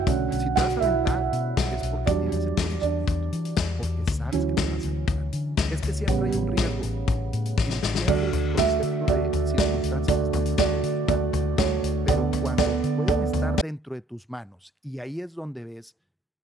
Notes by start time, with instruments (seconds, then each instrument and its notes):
Already playing: felt piano F#4 F#5
0.06 fingered electric bass B1, felt piano D3 A3 C#4, kick, closed hi-hat
0.32 fingered electric bass B1, closed hi-hat
0.56 fingered electric bass B1, felt piano F#4 F#5, kick, snare, closed hi-hat
0.70 closed hi-hat
0.80 fingered electric bass B1, felt piano E4 E5, closed hi-hat
1.07 fingered electric bass B1, kick, closed hi-hat
1.32 fingered electric bass B2, closed hi-hat
1.57 fingered electric bass B1, kick, snare, closed hi-hat
1.82 fingered electric bass B1, closed hi-hat
2.06 fingered electric bass E2, felt piano F#3 G3 D4 D5, kick, closed hi-hat
2.32 fingered electric bass E2, closed hi-hat
2.57 fingered electric bass E2, kick, snare, closed hi-hat
2.70 closed hi-hat
2.81 fingered electric bass E2, felt piano D4 D5, closed hi-hat
3.08 fingered electric bass E2, kick, closed hi-hat
3.32 fingered electric bass E3, closed hi-hat
3.45 closed hi-hat
3.56 fingered electric bass E2, kick, snare, closed hi-hat
3.82 fingered electric bass E2, closed hi-hat
4.08 fingered electric bass D2, kick, closed hi-hat
4.32 fingered electric bass D2, felt piano E3 F#3 C#4, closed hi-hat
4.57 fingered electric bass D2, kick, snare, closed hi-hat
4.83 fingered electric bass D2, closed hi-hat
5.08 fingered electric bass D2, kick, closed hi-hat
5.33 fingered electric bass D3, closed hi-hat
5.57 fingered electric bass D2, kick, snare, closed hi-hat
5.83 fingered electric bass D2, closed hi-hat, floor tom
6.08 fingered electric bass A1, felt piano C#3 G3 B3, kick, closed hi-hat
6.32 fingered electric bass A1, closed hi-hat
6.57 fingered electric bass A1, kick, snare, closed hi-hat
6.83 fingered electric bass A1, closed hi-hat
7.08 fingered electric bass A1, kick, closed hi-hat
7.33 fingered electric bass A2, closed hi-hat
7.45 closed hi-hat
7.58 fingered electric bass A1, kick, snare
7.70 snare
7.83 fingered electric bass A1, snare
7.95 snare
8.07 fingered electric bass D2, felt piano D3 A3 F#4 D5, kick, crash
8.33 fingered electric bass D2, closed hi-hat, floor tom
8.57 fingered electric bass D2, felt piano A3 F#4 E5, kick, snare, closed hi-hat
8.82 fingered electric bass D3, closed hi-hat
9.08 fingered electric bass D2, felt piano A3 F#4 D5, kick, closed hi-hat
9.33 fingered electric bass D2, closed hi-hat, floor tom
9.58 fingered electric bass D2, felt piano A3 F#4 D5, kick, snare, closed hi-hat
9.83 fingered electric bass D2, closed hi-hat
10.08 fingered electric bass D2, felt piano D3 A3 F#4 D5, kick, closed hi-hat
10.33 fingered electric bass D2, closed hi-hat, floor tom
10.46 closed hi-hat
10.58 fingered electric bass D2, felt piano A3 F#4 D5, kick, snare, closed hi-hat
10.83 fingered electric bass D3, closed hi-hat
11.08 fingered electric bass D2, felt piano A3 F#4 D5, kick, closed hi-hat
11.33 fingered electric bass D2, closed hi-hat, floor tom
11.58 fingered electric bass D2, felt piano A3 F#4 C#5, kick, snare, closed hi-hat
11.83 fingered electric bass D2, closed hi-hat
12.08 fingered electric bass D2, felt piano D3 B3 A4 D5, kick, closed hi-hat
12.33 fingered electric bass D2, closed hi-hat, floor tom
12.45 closed hi-hat
12.58 fingered electric bass D2, felt piano B3 A4 D5, kick, snare, closed hi-hat
12.83 fingered electric bass D3, closed hi-hat
13.08 fingered electric bass D2, felt piano B3 A4 D5, kick, closed hi-hat
13.33 fingered electric bass D2, closed hi-hat, floor tom
13.58 fingered electric bass D2, felt piano B3 A4, kick, snare, closed hi-hat